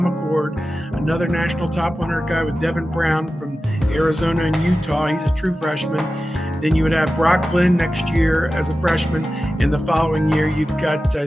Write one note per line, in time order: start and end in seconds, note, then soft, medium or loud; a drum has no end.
0.00 0.94 C#3 medium
0.00 0.02 F3 medium
0.00 0.88 F3 medium
0.00 0.03 G#3 medium
0.00 0.88 G#3 medium
0.00 0.94 C4 medium
0.00 0.20 C4 medium
0.00 0.46 C#4 medium
0.00 0.04 D#4 medium
0.00 0.20 D#4 medium
0.00 0.21 G#4 medium
0.00 0.89 C5 medium
0.04 0.89 D#4 medium
0.56 0.79 F2 medium
0.56 0.75 C4 medium
0.56 0.75 D#4 medium
0.56 0.75 G#4 medium
0.91 1.16 G#1 medium
0.91 3.04 C3 medium
0.91 3.05 F#3 medium
0.91 3.05 G#3 medium
0.91 3.06 A#3 medium
0.91 3.06 C4 loud
1.28 1.90 D#2 medium
1.28 muted clean electric guitar stroke medium
1.47 1.65 A#3 medium
1.47 1.58 C4 medium
1.47 1.65 C4 medium
1.47 1.65 F#4 medium
1.65 1.77 C4 medium
2.00 2.56 G#1 medium
2.00 2.44 A#3 medium
2.00 2.19 A#3 medium
2.00 2.20 C4 medium
2.00 2.20 F#4 medium
2.00 2.18 A#5 medium
2.20 2.36 G#5 medium
2.37 2.88 F#5 medium
2.56 3.09 D#2 medium
2.73 muted clean electric guitar stroke medium
2.92 3.09 A#3 medium
2.92 3.10 C4 medium
2.92 3.10 F#4 medium
2.92 3.08 F5 medium
3.09 3.78 D#5 medium
3.09 high tom medium
3.28 high tom medium
3.64 mid tom medium
3.80 4.05 C#2 loud
3.80 5.76 C#3 medium
3.80 5.76 F3 medium
3.80 5.77 G#3 medium
3.80 5.77 D#4 medium
3.80 5.77 C5 medium
3.80 kick loud
3.80 closed hi-hat medium
3.80 crash loud
4.00 closed hi-hat soft
4.17 4.80 G#1 medium
4.17 muted clean electric guitar stroke medium
4.17 closed hi-hat medium
4.36 4.54 C#4 medium
4.36 4.54 D#4 medium
4.36 4.54 F4 medium
4.36 4.54 C5 medium
4.36 closed hi-hat soft
4.54 clap loud
4.54 closed hi-hat medium
4.73 closed hi-hat soft
4.90 5.02 C#2 medium
4.90 5.34 D#4 medium
4.90 muted clean electric guitar stroke medium
4.90 closed hi-hat loud
5.08 5.26 C#4 medium
5.08 5.26 D#4 medium
5.08 5.27 F4 medium
5.08 5.27 C5 medium
5.08 closed hi-hat soft
5.26 kick loud
5.26 closed hi-hat medium
5.45 closed hi-hat soft
5.62 5.81 C#4 medium
5.62 5.81 D#4 medium
5.62 5.81 F4 medium
5.62 5.82 C5 loud
5.62 closed hi-hat loud
5.80 6.66 C#3 medium
5.80 6.67 F3 medium
5.80 6.67 G#3 medium
5.80 6.24 C#4 medium
5.80 6.68 D#4 medium
5.80 6.67 C5 medium
5.80 closed hi-hat soft
5.99 clap loud
5.99 closed hi-hat medium
6.17 closed hi-hat soft
6.34 6.58 F2 medium
6.34 6.53 C#4 medium
6.34 6.53 D#4 medium
6.34 6.54 F4 medium
6.34 6.54 C5 medium
6.34 closed hi-hat medium
6.54 closed hi-hat soft
6.70 6.94 G#1 loud
6.70 8.83 C3 loud
6.70 8.83 F#3 loud
6.70 8.84 G#3 medium
6.70 8.84 A#3 medium
6.70 8.84 C4 loud
6.70 kick loud
6.70 closed hi-hat medium
6.90 closed hi-hat soft
7.07 7.69 D#2 medium
7.07 7.51 D#4 loud
7.07 muted clean electric guitar stroke medium
7.07 clap medium
7.07 closed hi-hat loud
7.25 7.43 C4 medium
7.25 7.43 F#4 medium
7.25 7.43 G#4 medium
7.25 7.44 A#4 medium
7.25 closed hi-hat soft
7.43 clap loud
7.43 closed hi-hat medium
7.62 closed hi-hat soft
7.79 8.34 G#1 medium
7.79 7.91 F4 medium
7.79 muted clean electric guitar stroke medium
7.79 closed hi-hat medium
7.98 8.15 C4 medium
7.98 8.09 F4 medium
7.98 8.16 F#4 medium
7.98 8.16 G#4 medium
7.98 8.16 A#4 medium
7.98 closed hi-hat soft
8.16 8.28 C4 medium
8.16 kick loud
8.16 closed hi-hat medium
8.34 9.13 D#2 medium
8.34 8.46 C4 medium
8.34 closed hi-hat soft
8.51 8.70 C4 loud
8.51 8.70 F#4 medium
8.51 8.70 G#4 medium
8.51 8.71 A#4 loud
8.51 closed hi-hat loud
8.71 closed hi-hat soft
8.87 9.55 C3 medium
8.87 9.56 F#3 medium
8.87 9.56 G#3 medium
8.87 9.56 A#3 medium
8.87 9.56 C4 medium
8.87 clap loud
8.87 closed hi-hat medium
9.07 closed hi-hat soft
9.23 9.42 C4 loud
9.23 9.42 F#4 medium
9.23 9.43 G#4 medium
9.23 9.43 A#4 loud
9.23 closed hi-hat loud
9.43 9.54 G#1 medium
9.43 closed hi-hat soft
9.58 9.83 C#2 loud
9.58 11.15 C#3 medium
9.58 11.15 F3 medium
9.58 11.15 G#3 medium
9.58 11.15 D#4 medium
9.58 11.15 C5 medium
9.58 kick loud
9.58 closed hi-hat medium
9.79 closed hi-hat soft
9.96 10.58 G#1 medium
9.96 muted clean electric guitar stroke medium
9.96 closed hi-hat medium
10.14 10.32 C#4 medium
10.14 10.32 D#4 medium
10.14 10.33 F4 medium
10.14 10.33 C5 medium
10.14 closed hi-hat soft
10.32 clap loud
10.32 closed hi-hat medium
10.51 closed hi-hat soft
10.68 10.80 C#2 medium
10.68 11.12 D#4 medium
10.68 muted clean electric guitar stroke medium
10.68 closed hi-hat loud
10.87 11.05 C#4 medium
10.87 11.05 D#4 medium
10.87 11.05 F4 medium
10.87 11.05 C5 loud
10.87 closed hi-hat soft
11.05 kick loud
11.05 closed hi-hat medium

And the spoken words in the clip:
McCord, another national top 100 guy with Devin Brown from Arizona and Utah. He's a true freshman. Then you would have Brock Glenn next year as a freshman. And the following year, you've got, I